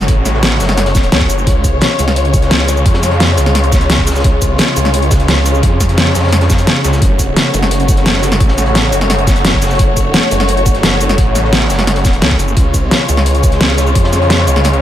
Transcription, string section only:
0.00 1.43 C#3 medium
0.00 1.43 A3 medium
0.00 1.43 F#4 medium
0.00 6.98 C#5 medium
1.47 12.53 C#3 medium
1.47 6.98 G#3 medium
1.47 6.98 F4 medium
7.02 12.53 A3 medium
7.02 12.53 F#4 medium
7.02 12.53 C#5 medium
12.57 14.81 C#3 medium
12.57 14.81 G#3 medium
12.57 14.81 F4 medium
12.57 14.81 C#5 loud

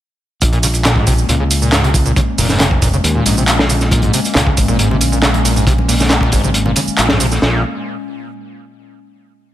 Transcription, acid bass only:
0.53 0.58 A#2 medium
0.63 0.67 C#3 medium
0.85 0.94 A#2 medium
0.96 1.05 G#2 medium
1.07 1.13 C3 medium
1.29 1.35 A#2 medium
1.40 1.44 C#3 medium
1.62 1.71 A#2 medium
1.73 1.82 G#2 medium
1.84 1.90 C3 loud
2.06 2.12 A#2 medium
2.16 2.20 C#3 medium
2.38 2.48 A#2 medium
2.50 2.58 G#2 medium
2.60 2.66 C3 loud
2.82 2.88 A#2 medium
2.93 2.97 C#3 medium
3.15 3.24 A#2 medium
3.26 3.35 G#2 medium
3.37 3.43 C3 loud
3.59 3.65 A#2 medium
3.70 3.74 C#3 medium
3.92 4.01 A#2 medium
4.03 4.12 G#2 medium
4.14 4.20 C3 loud
4.36 4.42 A#2 medium
4.47 4.50 C#3 medium
4.68 4.77 A#2 medium
4.79 4.89 G#2 medium
4.91 4.96 C3 loud
5.12 5.18 A#2 medium
5.23 5.27 C#3 medium
5.45 5.54 A#2 medium
5.56 5.65 G#2 medium
5.67 5.73 C3 loud
5.88 5.95 A#2 medium
6.00 6.04 C#3 medium
6.22 6.31 A#2 medium
6.32 6.42 G#2 medium
6.44 6.50 C3 loud
6.66 6.72 A#2 medium
6.76 6.80 C#3 medium
6.98 7.07 A#2 medium
7.10 7.18 G#2 medium
7.20 7.26 C3 loud
7.42 7.63 A#2 loud

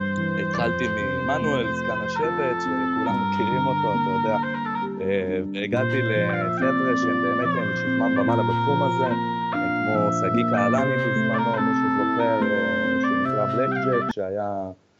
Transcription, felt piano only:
0.00 0.61 G2 soft
0.00 0.16 E3 soft
0.00 0.55 E4 soft
0.18 0.58 E3 soft
0.60 3.06 F2 soft
1.00 2.62 C3 soft
1.41 3.06 A3 soft
2.24 3.07 F4 soft
2.65 3.08 C4 soft
3.09 5.67 G2 soft
3.51 5.23 D3 soft
3.94 5.67 A#3 soft
4.82 5.68 G4 soft
5.27 5.70 D4 soft
5.72 8.24 A#2 soft
6.15 7.43 F3 soft
6.60 7.85 C4 soft
7.02 8.24 F4 soft
7.45 8.26 F3 soft
7.87 8.27 C4 soft
8.26 10.71 A#2 soft
8.68 9.92 F3 soft
9.11 10.32 A#3 soft
9.54 10.73 D4 soft
9.94 10.73 F3 medium
10.33 10.74 A#3 soft
10.76 13.21 C3 medium
11.16 12.39 A3 medium
11.59 12.82 C4 soft
11.99 13.20 E4 soft
12.40 13.21 A3 soft
12.84 13.24 C4 soft
13.24 14.11 C3 soft
13.67 14.11 G3 soft
14.08 14.11 A#3 soft

